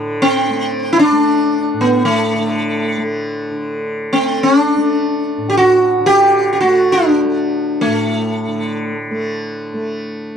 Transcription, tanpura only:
0.00 1.73 A2 medium
0.00 2.35 D3 medium
0.00 0.49 A3 medium
0.49 1.12 A3 medium
1.12 2.97 A3 medium
1.74 5.37 A2 medium
2.35 3.51 D3 medium
2.97 4.13 A3 medium
3.51 6.00 D3 soft
4.13 4.76 A3 medium
4.76 6.62 A3 medium
5.38 7.86 A2 medium
6.00 8.48 D3 medium
6.63 7.24 A3 medium
7.24 9.11 A3 medium
7.86 10.35 A2 medium
8.48 10.37 D3 medium
9.11 9.74 A3 medium
9.74 10.37 A3 medium

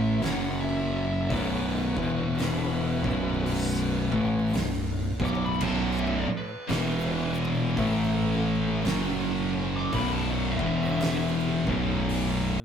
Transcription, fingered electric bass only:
0.00 0.19 A1 loud
0.23 1.27 F#1 medium
1.31 1.93 B0 loud
1.97 3.01 E1 loud
3.05 4.08 B0 medium
4.13 4.51 A1 medium
4.54 5.16 B0 medium
5.20 5.59 B0 medium
5.62 6.24 B0 loud
6.28 muted fingered electric bass stroke soft
6.70 7.73 E1 loud
7.77 8.81 A1 loud
8.86 9.89 F#1 medium
9.93 10.55 B0 loud
10.59 11.63 E1 medium
11.67 12.60 B0 medium

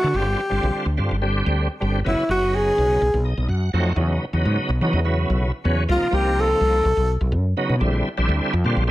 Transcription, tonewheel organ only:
0.12 0.41 D3 medium
0.12 0.41 G3 medium
0.12 0.41 C4 medium
0.12 0.41 F4 medium
0.49 0.86 D3 medium
0.49 0.87 G3 medium
0.49 0.86 C4 medium
0.49 0.87 F4 medium
0.97 1.16 D3 medium
0.97 1.16 G3 medium
0.97 1.16 C4 medium
0.97 1.16 F4 loud
1.22 1.68 D3 medium
1.22 1.68 G3 medium
1.22 1.68 C4 medium
1.22 1.68 G4 medium
1.80 2.00 D3 medium
1.80 2.00 G3 medium
1.80 2.00 C4 medium
1.80 2.00 G4 medium
2.05 2.24 C#3 medium
2.05 2.24 F#3 medium
2.05 2.24 B3 medium
2.05 2.24 E4 medium
2.30 3.02 C#3 medium
2.30 3.02 F#3 medium
2.30 3.02 B3 medium
2.30 3.02 D#4 medium
3.25 3.47 D#5 medium
3.49 3.72 F#5 medium
3.73 3.92 F#3 medium
3.73 3.93 A3 medium
3.73 3.93 C4 medium
3.73 3.93 D#4 medium
3.73 3.96 F#5 medium
3.97 4.25 C#3 medium
3.97 4.25 F#3 medium
3.97 4.25 B3 medium
3.97 4.25 D#4 medium
4.33 4.70 C#3 medium
4.33 4.71 F#3 medium
4.33 4.71 B3 medium
4.33 4.71 D#4 medium
4.81 5.00 C#3 medium
4.81 5.00 F#3 medium
4.81 5.00 B3 medium
4.81 5.01 D#4 medium
5.05 5.52 C#3 medium
5.05 5.52 F#3 medium
5.05 5.52 B3 medium
5.05 5.52 E4 medium
5.64 5.83 C#3 medium
5.64 5.84 F#3 medium
5.64 5.84 B3 medium
5.64 5.84 C#4 loud
5.89 6.08 C3 medium
5.89 6.08 F3 medium
5.89 6.08 A#3 medium
5.89 6.08 D#4 medium
6.11 6.84 C3 medium
6.11 6.84 F3 medium
6.11 6.84 A#3 medium
6.11 6.84 D#4 medium
7.57 7.76 C#3 loud
7.57 7.76 F#3 medium
7.57 7.76 B3 medium
7.57 7.76 D#4 loud
7.80 8.09 D3 medium
7.80 8.09 G3 medium
7.80 8.09 C4 medium
7.80 8.09 E4 loud
8.17 8.54 D3 medium
8.17 8.54 G3 medium
8.17 8.54 C4 medium
8.17 8.54 E4 loud
8.65 8.84 D3 medium
8.65 8.84 G3 medium
8.65 8.84 C4 medium
8.65 8.84 F4 loud
8.87 8.90 D3 medium
8.87 8.90 C4 medium

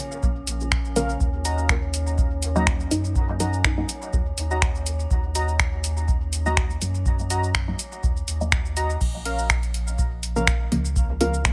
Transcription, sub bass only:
0.23 0.42 A#1 medium
0.47 1.16 A#1 medium
1.21 2.87 D#2 loud
2.91 3.85 F#2 loud
4.13 4.32 D#2 loud
4.38 5.07 D#2 medium
5.11 6.77 D#2 loud
6.82 7.75 F#2 loud
8.03 8.23 D#2 loud
8.28 8.97 D#2 medium
9.01 10.68 A#1 medium
10.72 11.52 C#2 loud

